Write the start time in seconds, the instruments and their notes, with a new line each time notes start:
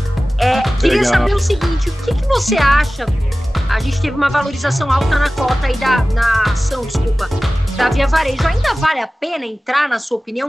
Already playing: acid bass F#2
0.06 cross-stick, closed hi-hat, shaker
0.17 acid bass F#3, kick, shaker
0.30 closed hi-hat, shaker
0.41 acid bass G2, clap, open hi-hat, shaker
0.54 acid bass A3, closed hi-hat, shaker
0.66 acid bass B2, kick, cross-stick, clap, shaker
0.78 acid bass E2, closed hi-hat
0.90 acid bass F#2, open hi-hat, shaker
1.02 closed hi-hat, shaker
1.14 acid bass F#2, kick, shaker
1.26 acid bass E2, shaker
1.38 cross-stick, open hi-hat, shaker
1.51 acid bass F#1, closed hi-hat, shaker
1.62 acid bass E2, kick, clap, shaker
1.75 acid bass E2
1.87 acid bass F#2, open hi-hat, shaker
1.99 cross-stick, closed hi-hat, shaker
2.11 acid bass F#3, kick, shaker
2.23 closed hi-hat, shaker
2.35 acid bass G2, open hi-hat, shaker
2.47 acid bass A3, closed hi-hat, shaker
2.59 acid bass B2, kick, cross-stick, clap, shaker
2.72 acid bass E2, closed hi-hat
2.83 acid bass F#2, open hi-hat, shaker
2.96 closed hi-hat, shaker
3.08 acid bass F#2, kick, shaker
3.20 acid bass E2, shaker
3.32 cross-stick, open hi-hat, shaker
3.44 acid bass F#1, closed hi-hat, shaker
3.56 acid bass E2, kick, clap, shaker
3.68 acid bass E2, shaker
3.80 acid bass F#2, kick, open hi-hat, shaker
3.93 cross-stick, closed hi-hat, shaker
4.04 acid bass F#3
4.29 acid bass B2
4.41 acid bass F#3
4.53 acid bass E2
4.65 acid bass C#3
4.77 acid bass F#2
4.89 acid bass E2
5.01 acid bass F#2, tine electric piano C#4 E4 F#4 A4, kick, crash, shaker
5.14 closed hi-hat, shaker
5.25 cross-stick, open hi-hat, shaker
5.38 acid bass F#2, tine electric piano C#4 E4 F#4 A4, closed hi-hat, shaker
5.49 acid bass E2, kick, clap, shaker
5.62 acid bass F#2, closed hi-hat
5.74 acid bass F#3, snare, open hi-hat, shaker
5.86 tine electric piano C#4 E4 F#4 A4, cross-stick, closed hi-hat, shaker
5.98 acid bass E2, kick, shaker
6.10 acid bass F#2, closed hi-hat, shaker
6.22 open hi-hat, shaker
6.35 acid bass F#2, closed hi-hat, shaker
6.46 acid bass F#2, kick, cross-stick, clap, shaker
6.59 acid bass F#2
6.71 open hi-hat, shaker
6.83 acid bass C#3, closed hi-hat, shaker
6.95 acid bass F#2, tine electric piano C#4 E4 F#4 A4, kick, shaker
7.07 closed hi-hat, shaker
7.19 cross-stick, open hi-hat, shaker
7.31 acid bass F#2, tine electric piano C#4 E4 F#4 A4, closed hi-hat, shaker
7.43 acid bass E2, kick, clap, shaker
7.56 acid bass F#2, closed hi-hat
7.67 acid bass F#3, open hi-hat, shaker
7.80 tine electric piano C#4 E4 F#4 A4, cross-stick, closed hi-hat, shaker
7.92 acid bass E2, kick, shaker
8.04 acid bass F#2, closed hi-hat, shaker
8.16 clap, open hi-hat, shaker
8.28 acid bass F#2, closed hi-hat, shaker
8.40 acid bass F#2, kick, cross-stick, clap, shaker
8.52 acid bass F#2
8.64 open hi-hat, shaker
8.77 acid bass C#3, closed hi-hat, shaker